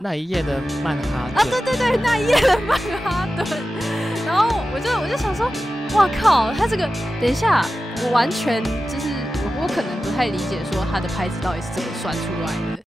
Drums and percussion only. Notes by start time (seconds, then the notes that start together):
0.34 kick, closed hi-hat
0.69 closed hi-hat
1.03 kick, closed hi-hat
1.39 closed hi-hat
1.73 closed hi-hat
2.07 closed hi-hat
2.42 kick, closed hi-hat
2.77 closed hi-hat
3.11 kick, closed hi-hat
3.45 closed hi-hat
3.81 closed hi-hat
4.15 closed hi-hat
4.50 kick, closed hi-hat
4.85 closed hi-hat
5.20 kick, closed hi-hat
5.54 closed hi-hat
5.89 closed hi-hat
6.24 closed hi-hat
6.59 kick, closed hi-hat
6.94 closed hi-hat
7.28 kick, closed hi-hat
7.62 closed hi-hat
7.96 closed hi-hat
8.31 closed hi-hat
8.65 kick, closed hi-hat
9.00 closed hi-hat
9.34 kick, closed hi-hat
9.68 snare, closed hi-hat
10.03 closed hi-hat
10.38 closed hi-hat
10.72 kick, closed hi-hat
11.08 closed hi-hat
11.42 kick, closed hi-hat
11.77 snare, closed hi-hat
12.12 closed hi-hat
12.47 closed hi-hat